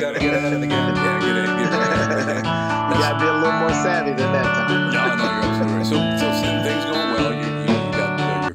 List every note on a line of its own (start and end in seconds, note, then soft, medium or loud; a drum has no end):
0.20 0.60 D2 medium
0.20 1.46 D3 medium
0.20 kick medium
0.20 closed hi-hat medium
0.45 closed hi-hat soft
0.70 1.10 A2 medium
0.70 1.21 F#3 medium
0.70 closed hi-hat medium
0.95 1.47 D4 medium
0.95 kick medium
0.95 closed hi-hat medium
1.20 1.79 D3 medium
1.20 1.96 F#3 medium
1.20 closed hi-hat medium
1.46 2.48 D4 medium
1.46 closed hi-hat medium
1.71 3.44 A3 medium
1.71 closed hi-hat soft
1.95 2.34 A2 medium
1.95 3.20 A2 medium
1.95 kick medium
1.95 closed hi-hat medium
2.20 closed hi-hat soft
2.44 2.84 E2 medium
2.44 2.94 E3 medium
2.44 closed hi-hat medium
2.69 3.20 D4 medium
2.69 closed hi-hat medium
2.94 3.54 A2 medium
2.94 3.69 E3 soft
2.94 kick medium
2.94 closed hi-hat medium
3.19 4.44 D4 medium
3.19 closed hi-hat soft
3.44 5.18 A3 medium
3.44 closed hi-hat soft
3.69 4.09 D3 medium
3.69 4.94 D3 medium
3.69 kick medium
3.69 closed hi-hat medium
3.94 closed hi-hat soft
4.18 4.58 A2 medium
4.18 4.69 F#3 medium
4.18 closed hi-hat medium
4.43 4.94 D4 medium
4.43 kick medium
4.43 closed hi-hat soft
4.68 5.27 D3 medium
4.68 5.44 F#3 medium
4.68 closed hi-hat medium
4.93 5.97 D4 medium
4.93 closed hi-hat soft
5.18 6.94 A3 medium
5.18 closed hi-hat soft
5.42 5.83 A2 medium
5.42 6.69 A2 medium
5.42 kick medium
5.42 closed hi-hat medium
5.68 closed hi-hat medium
5.93 6.33 E2 medium
5.93 6.42 E3 medium
5.93 closed hi-hat medium
6.18 6.69 D4 medium
6.18 closed hi-hat medium
6.43 7.02 A2 medium
6.43 7.18 E3 soft
6.43 kick medium
6.43 closed hi-hat medium
6.68 7.93 D4 soft
6.68 closed hi-hat medium
6.92 8.48 A3 medium
6.92 closed hi-hat soft
7.17 7.57 D3 medium
7.17 8.43 D3 medium
7.17 kick medium
7.17 closed hi-hat medium
7.43 snare soft
7.43 closed hi-hat soft
7.68 8.07 A2 medium
7.68 8.17 F#3 medium
7.68 snare medium
7.68 closed hi-hat medium
7.92 8.43 D4 medium
7.92 kick medium
7.92 closed hi-hat medium
8.17 8.48 D3 medium
8.17 8.48 F#3 medium
8.17 closed hi-hat medium
8.42 8.48 D4 medium
8.42 closed hi-hat soft